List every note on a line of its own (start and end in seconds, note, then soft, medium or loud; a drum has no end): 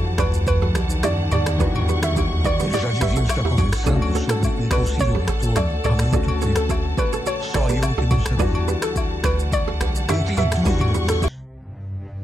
0.00 1.55 E3 medium
0.00 1.59 G3 medium
0.00 3.82 G3 medium
0.00 1.57 D4 medium
0.00 1.57 F#4 medium
0.00 8.35 F#5 medium
0.00 1.56 A5 medium
0.18 0.77 D2 loud
0.18 0.31 B4 medium
0.18 0.30 D5 medium
0.18 finger snap medium
0.18 kick medium
0.18 cross-stick loud
0.18 high agogo medium
0.18 shaker medium
0.34 shaker medium
0.47 0.88 B4 loud
0.47 kick loud
0.47 high agogo medium
0.47 shaker medium
0.62 0.73 F#4 medium
0.62 0.73 A4 medium
0.75 1.05 B1 medium
0.75 0.87 G4 medium
0.75 0.87 B4 medium
0.75 finger snap medium
0.75 cross-stick medium
0.75 shaker medium
0.90 shaker medium
1.03 1.28 F#2 loud
1.03 1.16 E4 medium
1.03 1.15 G4 medium
1.03 1.16 D5 medium
1.03 finger snap medium
1.03 cross-stick medium
1.03 high agogo medium
1.03 low woodblock medium
1.03 shaker medium
1.31 1.56 E2 medium
1.31 1.44 G4 medium
1.31 1.44 B4 medium
1.31 1.45 D5 medium
1.31 mid tom loud
1.31 high agogo medium
1.31 shaker soft
1.46 finger snap medium
1.46 cross-stick medium
1.46 shaker medium
1.58 2.41 E2 loud
1.58 3.81 E3 medium
1.58 1.66 F#3 medium
1.58 3.82 D4 medium
1.58 1.72 B4 medium
1.58 1.72 D5 loud
1.58 3.84 C#6 medium
1.58 kick loud
1.58 shaker medium
1.63 3.85 G3 medium
1.63 3.84 F#4 medium
1.75 mid tom loud
1.75 high agogo medium
1.89 2.01 G4 medium
1.89 2.00 B4 medium
1.89 shaker medium
2.03 2.15 E5 medium
2.03 finger snap medium
2.03 cross-stick loud
2.03 shaker medium
2.16 2.29 E4 medium
2.16 2.28 G4 medium
2.16 kick medium
2.16 high agogo medium
2.16 low woodblock medium
2.16 shaker medium
2.45 2.57 B4 medium
2.45 2.57 D5 medium
2.45 2.58 D5 medium
2.45 kick medium
2.45 high agogo medium
2.45 shaker medium
2.60 2.71 G4 medium
2.60 2.71 B4 medium
2.60 shaker medium
2.73 2.86 E4 medium
2.73 2.85 G4 medium
2.73 2.86 D5 medium
2.73 high agogo medium
2.73 shaker medium
3.01 3.38 B1 medium
3.01 3.14 G4 medium
3.01 3.13 B4 medium
3.01 3.14 E5 medium
3.01 finger snap medium
3.01 kick medium
3.01 cross-stick medium
3.01 shaker medium
3.16 3.28 F#4 medium
3.16 3.27 A4 medium
3.16 shaker medium
3.29 finger snap medium
3.29 cross-stick medium
3.29 high agogo medium
3.29 low woodblock medium
3.29 shaker medium
3.45 3.69 E2 medium
3.45 3.56 E4 medium
3.45 3.55 G4 medium
3.58 3.70 D4 medium
3.58 3.70 F#4 medium
3.58 kick loud
3.58 mid tom loud
3.58 high agogo medium
3.58 shaker soft
3.72 3.88 A1 medium
3.72 finger snap medium
3.72 cross-stick medium
3.72 shaker medium
3.84 4.23 D2 loud
3.84 6.08 A3 medium
3.84 6.09 C#4 medium
3.84 6.08 D4 medium
3.84 8.35 A4 medium
3.84 3.99 A4 medium
3.84 3.98 D5 loud
3.84 10.62 A5 medium
3.84 kick loud
3.84 shaker medium
3.89 3.94 F4 medium
3.95 6.13 F#4 medium
4.02 high agogo medium
4.15 4.27 A4 medium
4.15 4.27 C#5 medium
4.15 shaker medium
4.29 4.42 A4 medium
4.29 finger snap medium
4.29 cross-stick loud
4.29 shaker medium
4.43 kick medium
4.43 high agogo medium
4.43 low woodblock medium
4.43 shaker medium
4.71 5.19 C#2 medium
4.71 4.84 B4 medium
4.71 4.83 D5 medium
4.71 finger snap medium
4.71 kick medium
4.71 cross-stick loud
4.71 high agogo medium
4.71 shaker medium
4.86 shaker medium
4.99 5.41 C#5 loud
4.99 kick loud
4.99 high agogo medium
4.99 shaker medium
5.15 5.26 G4 medium
5.15 5.25 B4 medium
5.28 5.52 A1 loud
5.28 5.40 A4 medium
5.28 5.40 C#5 medium
5.28 finger snap medium
5.28 cross-stick medium
5.28 shaker medium
5.42 shaker medium
5.56 5.80 D2 medium
5.56 5.69 F#4 medium
5.56 5.68 A4 medium
5.56 5.69 D5 medium
5.56 finger snap medium
5.56 cross-stick medium
5.56 high agogo medium
5.56 low woodblock medium
5.56 shaker medium
5.84 6.09 C#2 loud
5.84 5.97 A4 medium
5.84 5.96 C#5 medium
5.84 5.98 D5 medium
5.84 mid tom loud
5.84 high agogo medium
5.84 shaker soft
5.99 finger snap medium
5.99 cross-stick medium
5.99 shaker medium
6.11 6.94 D2 loud
6.11 8.34 D3 medium
6.11 8.35 A3 medium
6.11 8.36 C#4 medium
6.11 6.25 A4 medium
6.11 6.25 D5 loud
6.11 kick loud
6.11 shaker medium
6.16 8.37 F#4 medium
6.28 high agogo medium
6.41 6.54 A4 medium
6.41 6.53 C#5 medium
6.41 shaker medium
6.56 6.68 A4 medium
6.56 finger snap medium
6.56 cross-stick loud
6.56 shaker medium
6.69 6.82 F#4 medium
6.69 6.81 A4 medium
6.69 kick medium
6.69 high agogo medium
6.69 low woodblock medium
6.69 shaker medium
6.98 7.11 B4 medium
6.98 7.10 B4 medium
6.98 7.10 D5 medium
6.98 kick medium
6.98 high agogo medium
6.98 shaker medium
7.13 7.24 A4 medium
7.13 7.23 C#5 medium
7.13 shaker medium
7.26 7.38 F#4 medium
7.26 7.38 A4 medium
7.26 7.39 C#5 medium
7.26 high agogo medium
7.26 shaker medium
7.54 7.91 A1 medium
7.54 7.67 A4 medium
7.54 7.66 C#5 medium
7.54 7.67 D5 medium
7.54 finger snap medium
7.54 kick medium
7.54 cross-stick medium
7.54 shaker medium
7.69 7.81 G4 medium
7.69 7.80 B4 medium
7.69 shaker medium
7.82 finger snap medium
7.82 cross-stick medium
7.82 high agogo medium
7.82 low woodblock medium
7.82 shaker medium
7.98 8.22 C#2 loud
7.98 8.09 F#4 medium
7.98 8.08 A4 medium
8.11 8.23 D4 medium
8.11 8.23 F#4 medium
8.11 kick loud
8.11 mid tom loud
8.11 high agogo medium
8.11 shaker soft
8.26 8.37 B1 medium
8.26 finger snap medium
8.26 cross-stick medium
8.26 shaker medium
8.37 8.76 E2 loud
8.37 10.61 E3 medium
8.37 10.61 G3 medium
8.37 11.28 G3 medium
8.37 10.62 D4 medium
8.37 8.52 B4 medium
8.37 8.51 D5 loud
8.37 11.28 F#5 medium
8.37 kick loud
8.37 shaker medium
8.42 10.63 F#4 medium
8.55 high agogo medium
8.68 8.80 G4 medium
8.68 8.79 B4 medium
8.68 shaker medium
8.82 8.94 A4 medium
8.82 finger snap medium
8.82 cross-stick loud
8.82 shaker medium
8.96 kick medium
8.96 high agogo medium
8.96 low woodblock medium
8.96 shaker medium
9.24 9.72 D2 medium
9.24 9.37 B4 medium
9.24 9.36 B4 medium
9.24 9.36 D5 medium
9.24 finger snap medium
9.24 kick medium
9.24 cross-stick loud
9.24 high agogo medium
9.24 shaker medium
9.39 shaker medium
9.52 9.93 D5 loud
9.52 kick loud
9.52 high agogo medium
9.52 shaker medium
9.68 9.79 F#4 medium
9.68 9.78 A4 medium
9.81 10.05 B1 medium
9.81 9.93 G4 medium
9.81 9.93 B4 medium
9.81 finger snap medium
9.81 cross-stick loud
9.81 shaker medium
9.95 shaker medium
10.09 10.33 F#2 medium
10.09 10.21 E4 medium
10.09 10.21 G4 medium
10.09 10.22 E5 medium
10.09 finger snap medium
10.09 cross-stick medium
10.09 high agogo medium
10.09 low woodblock medium
10.09 shaker medium
10.37 10.61 E2 loud
10.37 10.50 G4 medium
10.37 10.49 B4 medium
10.37 10.50 E5 medium
10.37 mid tom loud
10.37 high agogo medium
10.37 shaker soft
10.52 finger snap medium
10.52 cross-stick medium
10.52 shaker medium
10.63 11.28 E2 loud
10.63 11.28 E3 medium
10.63 11.28 G3 medium
10.63 11.28 D4 medium
10.63 10.78 B4 medium
10.63 10.78 D5 loud
10.63 11.28 C#6 medium
10.63 kick loud
10.63 shaker medium
10.68 11.28 F#4 medium
10.81 mid tom medium
10.81 high agogo medium
10.94 11.06 G4 medium
10.94 11.06 B4 medium
10.94 shaker medium
11.08 11.21 A4 medium
11.08 finger snap medium
11.08 cross-stick loud
11.08 shaker medium
11.22 11.28 E4 medium
11.22 11.28 G4 medium
11.22 kick medium
11.22 high agogo medium
11.22 low woodblock medium
11.22 shaker medium